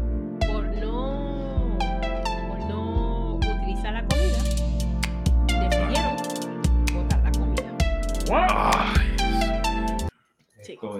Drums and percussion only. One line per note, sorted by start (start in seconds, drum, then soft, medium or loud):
4.11 kick loud
4.11 closed hi-hat medium
4.11 crash loud
4.34 closed hi-hat soft
4.40 closed hi-hat medium
4.45 closed hi-hat medium
4.51 closed hi-hat medium
4.57 closed hi-hat medium
4.80 closed hi-hat medium
5.03 finger snap loud
5.03 closed hi-hat medium
5.26 kick medium
5.26 closed hi-hat medium
5.49 closed hi-hat medium
5.72 closed hi-hat medium
5.95 closed hi-hat medium
6.18 closed hi-hat soft
6.24 closed hi-hat medium
6.30 closed hi-hat medium
6.36 closed hi-hat medium
6.42 closed hi-hat medium
6.64 kick medium
6.64 closed hi-hat medium
6.87 finger snap loud
6.87 closed hi-hat medium
7.11 kick medium
7.11 closed hi-hat medium
7.34 closed hi-hat medium
7.57 cross-stick loud
7.57 closed hi-hat medium
7.80 kick loud
7.80 closed hi-hat medium
8.03 closed hi-hat soft
8.09 closed hi-hat medium
8.15 closed hi-hat medium
8.20 closed hi-hat medium
8.26 closed hi-hat medium
8.49 closed hi-hat medium
8.72 finger snap loud
8.72 closed hi-hat medium
8.95 kick medium
8.95 closed hi-hat medium
9.18 closed hi-hat medium
9.41 closed hi-hat medium
9.64 closed hi-hat medium
9.88 closed hi-hat soft
9.99 closed hi-hat medium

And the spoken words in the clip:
por no, por no utilizar la comida, decidieron botar la comida. Ay. Esto,